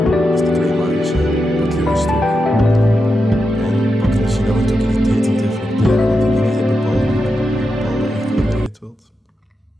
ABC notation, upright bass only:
X:1
M:4/4
L:1/16
Q:"Swing 16ths" 1/4=83
K:Ador
V:1 name="Upright bass" clef=bass
E,,3 z3 D,,6 z2 A,,,2 | z2 A,,,2 z2 G,,,6 z4 | A,,,3 z3 F,,,6 z2 A,,,2 |]